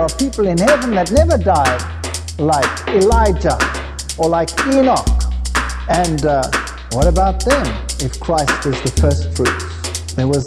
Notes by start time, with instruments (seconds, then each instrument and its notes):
Already playing: analog synth bass B1
0.09 closed hi-hat, shaker
0.19 closed hi-hat, shaker
0.33 closed hi-hat, shaker
0.44 closed hi-hat
0.57 closed hi-hat, shaker
0.68 clap, closed hi-hat, shaker
0.82 closed hi-hat, shaker
0.92 snare, closed hi-hat
1.06 closed hi-hat, shaker
1.17 analog synth bass E2, closed hi-hat, shaker
1.31 closed hi-hat, shaker
1.41 closed hi-hat
1.55 shaker
1.65 clap, closed hi-hat, shaker
1.79 closed hi-hat, shaker
1.90 closed hi-hat
2.04 snare, closed hi-hat, shaker
2.14 closed hi-hat, shaker
2.28 closed hi-hat, shaker
2.39 closed hi-hat
2.53 shaker
2.63 clap, closed hi-hat, shaker
2.77 closed hi-hat, shaker
2.87 snare, closed hi-hat
3.01 closed hi-hat, shaker
3.12 analog synth bass C#2, closed hi-hat, shaker
3.26 closed hi-hat, shaker
3.36 closed hi-hat
3.50 closed hi-hat, shaker
3.61 clap, closed hi-hat, shaker
3.74 snare, closed hi-hat, shaker
3.85 closed hi-hat
3.99 closed hi-hat, shaker
4.09 closed hi-hat, shaker
4.23 closed hi-hat, shaker
4.34 closed hi-hat
4.48 closed hi-hat, shaker
4.58 clap, closed hi-hat, shaker
4.72 closed hi-hat, shaker
4.83 snare, closed hi-hat
4.96 closed hi-hat, shaker
5.07 analog synth bass B1, closed hi-hat, shaker
5.21 closed hi-hat, shaker
5.31 closed hi-hat
5.45 shaker
5.56 clap, closed hi-hat, shaker
5.69 closed hi-hat, shaker
5.80 closed hi-hat
5.94 snare, closed hi-hat, shaker
6.04 closed hi-hat, shaker
6.18 closed hi-hat, shaker
6.29 closed hi-hat
6.43 shaker
6.53 clap, closed hi-hat, shaker
6.67 closed hi-hat, shaker
6.78 closed hi-hat
6.91 closed hi-hat, shaker
7.02 analog synth bass B1, closed hi-hat, shaker
7.16 closed hi-hat, shaker
7.26 closed hi-hat
7.40 closed hi-hat, shaker
7.51 clap, closed hi-hat, shaker
7.65 snare, closed hi-hat, shaker
7.75 closed hi-hat
7.89 closed hi-hat, shaker
8.00 closed hi-hat, shaker
8.13 closed hi-hat, shaker
8.24 closed hi-hat
8.38 closed hi-hat, shaker
8.48 clap, closed hi-hat, shaker
8.62 closed hi-hat, shaker
8.73 snare, closed hi-hat
8.86 closed hi-hat, shaker
8.97 analog synth bass E2, closed hi-hat, shaker
9.11 closed hi-hat, shaker
9.21 closed hi-hat
9.36 shaker
9.46 clap, closed hi-hat, shaker
9.60 closed hi-hat, shaker
9.70 closed hi-hat
9.84 snare, closed hi-hat, shaker
9.95 closed hi-hat, shaker
10.08 closed hi-hat, shaker
10.19 closed hi-hat
10.33 shaker